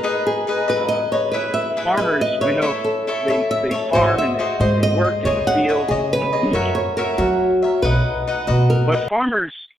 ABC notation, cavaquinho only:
X:1
M:6/8
L:1/8
Q:3/8=92
K:G#m
V:1 name="Cavaquinho"
[DGBd]2 [DGBd] [DGBd]2 [GBd] | [EGBe]2 [EGBe] [EGBe]2 [GBe] | [E=Ace]2 [EAce] [EAce]2 [Ace] | [FG^Bd]2 [FGBd] [FGBd]2 [GBd] |
[EGcd]2 [EGcd] [EGcd]2 [Gcd] | [FAce]2 [FAce] [FAce]2 [Ace] | [DBdf]2 [DBdf] [DBdf]2 [Bdf] |]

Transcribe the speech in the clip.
Uh, farmers, we know they they farm and they they work in the field, but farmers